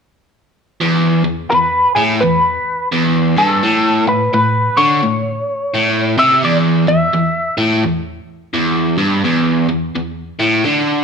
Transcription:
0.81 overdriven electric guitar E2
1.24 overdriven electric guitar E2
1.50 overdriven electric guitar E2, lead electric guitar B4
1.95 overdriven electric guitar A2, lead electric guitar G#4
2.21 overdriven electric guitar E2, lead electric guitar B4
2.92 overdriven electric guitar E2
3.37 overdriven electric guitar G2, lead electric guitar A4
3.63 overdriven electric guitar A2
4.07 overdriven electric guitar A2, lead electric guitar B4
4.34 overdriven electric guitar A2, lead electric guitar B4
4.77 overdriven electric guitar D3, lead electric guitar C#5
5.03 overdriven electric guitar A2
5.74 overdriven electric guitar A2
6.18 overdriven electric guitar C3, lead electric guitar E5
6.43 overdriven electric guitar E2, lead electric guitar D5
6.88 overdriven electric guitar E2, lead electric guitar E5
7.14 overdriven electric guitar E2
7.58 overdriven electric guitar A2
7.83 overdriven electric guitar E2
8.54 overdriven electric guitar E2
8.98 overdriven electric guitar G2
9.24 overdriven electric guitar E2
9.69 overdriven electric guitar E2
9.95 overdriven electric guitar E2
10.39 overdriven electric guitar A2
10.65 overdriven electric guitar D3

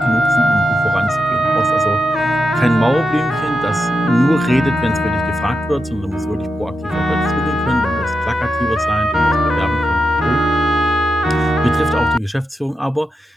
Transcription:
Already playing: harp D#4
0.01 harp C2, oboe F5
0.36 harp D#3 A3 D#4
1.08 oboe D#5
1.44 harp D#3 A3 D#4
2.15 harp B1, oboe D#4
2.53 harp D#3 A3 D#4, oboe F4
2.94 oboe F#4
3.31 harp A#1, oboe G#4
3.70 harp F3 A#3 D4
4.08 oboe F4
4.49 harp D#2, oboe D#4
4.90 harp F#3 A#3 D#4
6.11 harp F#3 A#3 D#4
6.84 oboe G#4
6.89 harp D#2 F#3 D#4, oboe F#4
6.95 harp A#3
7.26 oboe G#4
7.66 oboe A#4
7.85 oboe C#5
8.03 oboe B4
8.42 oboe C#5
8.77 oboe D#5
9.13 harp D#2 A#3 D4 F4, oboe A#4
9.32 oboe D5
9.50 oboe B4
9.84 oboe A#4
10.18 harp D#2 A#3 D4, oboe G#4
10.23 harp F4
11.24 harp D#2 A#3 D#4 F#4, oboe F#4
11.58 oboe G#4
11.93 oboe A#4

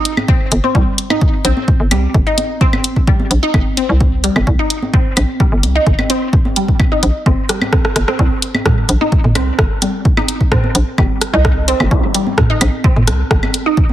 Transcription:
0.05 closed hi-hat
0.17 high conga, high woodblock
0.28 synth arpeggio sound C4, kick
0.52 fm bass G1, closed hi-hat
0.64 synth arpeggio sound C4, high conga
0.75 fm bass C2, synth arpeggio sound G3, kick, high conga
0.98 closed hi-hat
1.10 synth arpeggio sound D#4, high conga, high woodblock
1.21 kick
1.45 fm bass A#1, synth arpeggio sound C4, closed hi-hat
1.57 high conga
1.68 kick
1.80 fm bass G1
1.91 fm bass C2, synth arpeggio sound G3, closed hi-hat, high conga, high woodblock
2.14 fm bass G1, kick
2.27 synth arpeggio sound D#4
2.38 closed hi-hat, high conga
2.61 synth arpeggio sound C4, kick
2.73 high conga, high woodblock
2.84 closed hi-hat
2.96 kick
3.07 synth arpeggio sound G3, kick
3.20 high conga
3.31 fm bass A#1, closed hi-hat
3.43 synth arpeggio sound D#4
3.54 fm bass G1, kick, high conga, high woodblock
3.77 synth arpeggio sound C4, closed hi-hat
3.89 fm bass C2
4.00 kick, high conga
4.24 synth arpeggio sound G3, closed hi-hat
4.36 fm bass G1, high conga, high woodblock
4.47 fm bass C2, kick
4.59 synth arpeggio sound D#4
4.70 closed hi-hat
4.82 high conga
4.94 synth arpeggio sound C4, kick
5.17 fm bass A#1, closed hi-hat, high conga, high woodblock
5.40 synth arpeggio sound G3, kick
5.52 fm bass G1
5.63 fm bass C2, closed hi-hat, high conga
5.76 synth arpeggio sound D#4
5.87 fm bass G1, kick
5.99 high conga, high woodblock
6.10 synth arpeggio sound C4, closed hi-hat
6.33 kick
6.45 high conga
6.56 synth arpeggio sound G3, closed hi-hat
6.68 kick
6.80 kick, high conga, high woodblock
6.92 synth arpeggio sound D#4
7.03 fm bass A#1, closed hi-hat
7.26 fm bass G1, synth arpeggio sound C4, kick, high conga
7.49 synth arpeggio sound G3, cross-stick, closed hi-hat
7.62 high conga, high woodblock
7.73 synth arpeggio sound C4, kick, cross-stick
7.85 cross-stick
7.96 fm bass G1, cross-stick, closed hi-hat
8.08 synth arpeggio sound C4, cross-stick, high conga
8.19 fm bass C2, synth arpeggio sound C4, kick, high conga
8.42 closed hi-hat
8.55 high conga, high woodblock
8.66 synth arpeggio sound G3, kick, cross-stick, mid tom
8.89 fm bass A#1, closed hi-hat
9.01 synth arpeggio sound D#4, high conga
9.12 kick
9.24 fm bass G1, mid tom
9.35 fm bass C2, synth arpeggio sound C4, cross-stick, closed hi-hat, high conga, high woodblock
9.59 fm bass G1, kick, cross-stick
9.82 synth arpeggio sound G3, closed hi-hat, high conga
10.05 kick
10.17 synth arpeggio sound D#4, high conga, high woodblock
10.28 closed hi-hat
10.41 kick
10.52 synth arpeggio sound C4, kick, cross-stick, mid tom
10.64 high conga
10.75 fm bass A#1, closed hi-hat
10.98 fm bass G1, synth arpeggio sound G3, kick, high conga, high woodblock
11.21 cross-stick, closed hi-hat
11.34 fm bass C2, synth arpeggio sound D#4
11.45 kick, cross-stick, high conga
11.68 synth arpeggio sound C4, closed hi-hat
11.80 fm bass G1, zap, high conga, high woodblock
11.91 fm bass C2, kick
12.14 synth arpeggio sound G3, closed hi-hat
12.27 high conga
12.38 kick, cross-stick, mid tom
12.50 synth arpeggio sound D#4
12.61 fm bass A#1, closed hi-hat, high conga, high woodblock
12.84 synth arpeggio sound C4, kick
12.96 fm bass G1, mid tom
13.07 fm bass C2, cross-stick, closed hi-hat, high conga
13.31 fm bass G1, synth arpeggio sound G3, kick, cross-stick
13.43 high conga, high woodblock
13.54 closed hi-hat
13.66 synth arpeggio sound D#4
13.77 kick
13.89 high conga

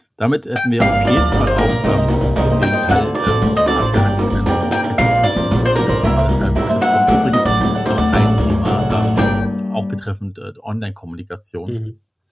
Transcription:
0.56 mandolin G5
0.79 upright bass G1, nylon-string guitar G2 F3 A#3 D4, cavaquinho G4 A#4 D5 F5, mandolin F5, pandeiro
0.93 cavaquinho A#4 D5 F5, pandeiro
1.05 mandolin D5, muted cavaquinho stroke, pandeiro
1.16 upright bass D2, nylon-string guitar F3 A#3 D4, cavaquinho A#4 D5 F5, pandeiro
1.32 upright bass G1, nylon-string guitar D3, pandeiro
1.46 cavaquinho A#4 D5 F5, mandolin C5, pandeiro
1.56 nylon-string guitar F3 A#3 D4, cavaquinho G4 A#4 D5 F5, mandolin A#4, pandeiro
1.68 upright bass A#1, cavaquinho A#4 D5 F5, pandeiro
1.84 upright bass C2, nylon-string guitar C3 A#3 D#4 G4, cavaquinho D#4 A#4 C5 D#5, pandeiro
1.97 cavaquinho A#4 C5 D#5, pandeiro
2.09 nylon-string guitar A#3 D#4 G4, muted cavaquinho stroke, pandeiro
2.21 upright bass C2, pandeiro
2.36 upright bass C2, nylon-string guitar G2, cavaquinho D#4 A#4 C5 D#5, pandeiro
2.50 nylon-string guitar A#3 D#4 G4, cavaquinho A#4 C5 D#5, pandeiro
2.62 cavaquinho D#4 A#4 C5 D#5, mandolin G5, pandeiro
2.74 cavaquinho A#4 C5 D#5, pandeiro
2.89 upright bass D2, nylon-string guitar D3 C4 F#4 A4, cavaquinho F#4 A4 C5 D5, mandolin F#5, pandeiro
3.03 cavaquinho A4 C5 D5, pandeiro
3.14 mandolin D5, muted cavaquinho stroke, pandeiro
3.27 upright bass A1, nylon-string guitar C4 F#4 A4, cavaquinho A4 C5 D5, pandeiro
3.41 upright bass D2, nylon-string guitar A2, pandeiro
3.55 cavaquinho A4 C5 D5, mandolin D#5, pandeiro
3.66 nylon-string guitar C4 F#4 A4, cavaquinho F#4 A4 C5 D5, mandolin D5, pandeiro
3.78 upright bass A1, cavaquinho A4 C5 D5, pandeiro
3.93 upright bass G1, nylon-string guitar G3 A#3 D4 A#4, cavaquinho D4 A#4 D5 G5, pandeiro
4.08 cavaquinho A#4 D5 G5, pandeiro
4.19 nylon-string guitar A#3 D4 A#4, muted cavaquinho stroke, pandeiro
4.30 upright bass G1, pandeiro
4.46 upright bass F2, nylon-string guitar D3, cavaquinho D4 A#4 D5 G5, pandeiro
4.60 nylon-string guitar A#3 D4 A#4, cavaquinho A#4 D5 G5, pandeiro
4.71 cavaquinho D4 A#4 D5 G5, mandolin G5, pandeiro
4.84 cavaquinho A#4 D5 G5, pandeiro
4.98 upright bass A#1, nylon-string guitar A#2 F3 C4 D4, cavaquinho D4 A#4 C5 D5, mandolin F5, pandeiro
5.13 cavaquinho A#4 C5 D5, pandeiro
5.23 mandolin D5, muted cavaquinho stroke, pandeiro
5.35 upright bass F2, nylon-string guitar F3 C4 D4, cavaquinho A#4 C5 D5, pandeiro
5.51 upright bass A#1, nylon-string guitar F3, pandeiro
5.65 cavaquinho A#4 C5 D5, mandolin C5, pandeiro
5.76 nylon-string guitar F3 C4 D4, cavaquinho D4 A#4 C5 D5, mandolin A#4, pandeiro
5.88 upright bass A#1, cavaquinho A#4 C5 D5, pandeiro
6.04 upright bass C2, nylon-string guitar C3 G3 A#3 E4, cavaquinho E4 A#4 C5 E5, pandeiro
6.17 cavaquinho A#4 C5 E5, pandeiro
6.28 nylon-string guitar G3 A#3 E4, muted cavaquinho stroke, pandeiro
6.41 upright bass C2, pandeiro
6.56 nylon-string guitar G2, upright bass G2, cavaquinho E4 A#4 C5 E5, pandeiro
6.69 nylon-string guitar G3 A#3 E4, cavaquinho A#4 C5 E5, pandeiro
6.81 cavaquinho E4 A#4 C5 E5, mandolin F#5, pandeiro
6.92 cavaquinho A#4 C5 E5, pandeiro
7.07 upright bass D2, nylon-string guitar D3 F#3 A3 D4, cavaquinho D4 A4 D5 F#5, pandeiro
7.22 cavaquinho A4 D5 F#5, pandeiro
7.33 mandolin D#5, muted cavaquinho stroke, pandeiro
7.45 upright bass A1, nylon-string guitar F#3 A3 D4, cavaquinho A4 D5 F#5, mandolin D5, pandeiro
7.60 upright bass D2, nylon-string guitar A2, pandeiro
7.75 cavaquinho A4 D5 F#5, pandeiro
7.86 nylon-string guitar F#3 A3 D4, cavaquinho D4 A4 D5 F#5, mandolin C5, pandeiro
7.97 upright bass D2, cavaquinho A4 D5 F#5, mandolin D5, pandeiro
8.13 upright bass A1, nylon-string guitar D3 F#3 A3 D4, cavaquinho D4 A4 D5 F#5, pandeiro
8.27 cavaquinho A4 D5 F#5, pandeiro
8.38 upright bass D2, nylon-string guitar F#3 A3 D4, muted cavaquinho stroke, pandeiro
8.50 pandeiro
8.65 upright bass C2, nylon-string guitar A2, cavaquinho D4 A4 D5 F#5, pandeiro
8.79 nylon-string guitar F#3 A3 D4, cavaquinho A4 D5 F#5, pandeiro
8.90 upright bass A1, cavaquinho D4 A4 D5 F#5, pandeiro
9.01 cavaquinho A4 D5 F#5, pandeiro
9.16 upright bass G1, nylon-string guitar G2 G3 A#3 D4, cavaquinho D4 A#4 D5 G5, mandolin G5, pandeiro

